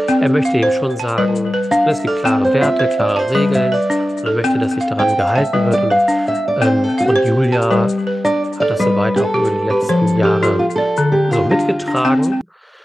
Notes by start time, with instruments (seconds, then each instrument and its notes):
Already playing: balafon A4, steel-string acoustic guitar D5
0.08 balafon C4 G5, shaker
0.26 shaker
0.45 balafon F5, shaker
0.63 balafon C5
0.72 shaker
0.90 shaker
1.00 balafon A5
1.08 shaker
1.18 balafon G3 B4
1.36 shaker
1.54 balafon B4
1.63 shaker
1.71 balafon D4, steel-string acoustic guitar F5, shaker
1.90 steel-string acoustic guitar E5, shaker
1.99 shaker
2.07 balafon A4, steel-string acoustic guitar D5
2.25 balafon C4 G5, shaker
2.45 steel-string acoustic guitar C5, shaker
2.62 balafon F4, steel-string acoustic guitar E5, shaker
2.79 balafon C5
2.91 shaker
2.99 steel-string acoustic guitar D5
3.09 shaker
3.16 steel-string acoustic guitar C5, balafon A5
3.28 shaker
3.35 balafon G3 B4, steel-string acoustic guitar B4
3.54 steel-string acoustic guitar E5, shaker
3.72 balafon B4, steel-string acoustic guitar D5
3.82 shaker
3.90 balafon D4, shaker
4.09 shaker
4.17 shaker
4.26 balafon A4
4.44 balafon C4 G5, shaker
4.63 shaker
4.81 balafon F5, shaker
4.99 balafon C5, steel-string acoustic guitar G5
5.08 shaker
5.19 steel-string acoustic guitar F5
5.27 shaker
5.35 steel-string acoustic guitar E5, balafon A5
5.45 shaker
5.53 balafon G3 B4
5.72 steel-string acoustic guitar D5, shaker
5.90 balafon B4, steel-string acoustic guitar F5
5.99 shaker
6.08 balafon D4, shaker
6.27 steel-string acoustic guitar E5, shaker
6.35 shaker
6.48 steel-string acoustic guitar D5
6.62 balafon C4 G5, steel-string acoustic guitar C5, shaker
6.84 steel-string acoustic guitar A4
6.89 shaker
6.98 steel-string acoustic guitar G4, balafon F5, shaker
7.08 shaker
7.16 balafon C5
7.25 shaker
7.44 shaker
7.52 balafon A5, shaker
7.62 shaker
7.71 balafon G3 B4, shaker
7.89 shaker
7.98 shaker
8.07 balafon B4
8.25 balafon D4, steel-string acoustic guitar D5, shaker
8.44 shaker
8.53 shaker
8.60 balafon A4, steel-string acoustic guitar D5
8.79 balafon G3, steel-string acoustic guitar B4, shaker
9.16 steel-string acoustic guitar A4, balafon B4, shaker
9.34 balafon G4
9.45 shaker
9.70 balafon G4, steel-string acoustic guitar B4
9.80 steel-string acoustic guitar B4, shaker
9.89 balafon F3 C5, steel-string acoustic guitar A4, shaker
10.07 shaker
10.23 steel-string acoustic guitar G4, balafon A4
10.43 balafon F4 A4, shaker
10.59 steel-string acoustic guitar F4
10.70 shaker
10.76 steel-string acoustic guitar A4, balafon D5
10.97 balafon D3, shaker
11.12 steel-string acoustic guitar G4
11.31 steel-string acoustic guitar F4, balafon F4, shaker
11.50 balafon D4, steel-string acoustic guitar F4
11.60 shaker
11.88 balafon D4
11.96 shaker
12.05 balafon C4 G5, shaker
12.23 shaker